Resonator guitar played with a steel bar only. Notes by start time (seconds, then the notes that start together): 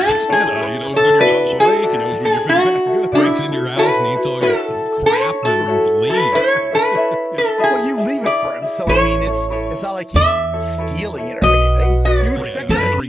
Already playing: A4
0.32 G#4
0.96 A4
1.21 B4
1.60 A4
2.25 G#4
2.49 F#4
3.15 E4
3.79 B4
4.43 A4
5.06 C#5
5.45 A4
6.10 B4
6.35 C#5
6.75 B4
7.38 A4
7.64 G#4
8.26 D5
8.89 C#5
10.16 E5
11.43 D#5
12.05 C#5
12.70 B4